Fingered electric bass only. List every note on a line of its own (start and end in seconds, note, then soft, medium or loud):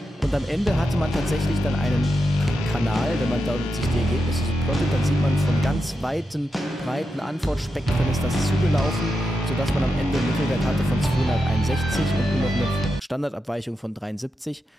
0.68 1.09 E1 medium
1.12 2.43 G1 medium
2.48 3.79 A1 medium
3.83 4.69 E1 loud
4.72 5.58 G1 medium
7.89 8.30 E1 loud
8.33 8.75 G1 medium
8.79 9.64 A1 medium
9.69 10.10 F#1 loud
10.13 10.55 A1 medium
10.58 11.00 G1 medium
11.04 11.89 E1 medium
11.92 12.79 G1 medium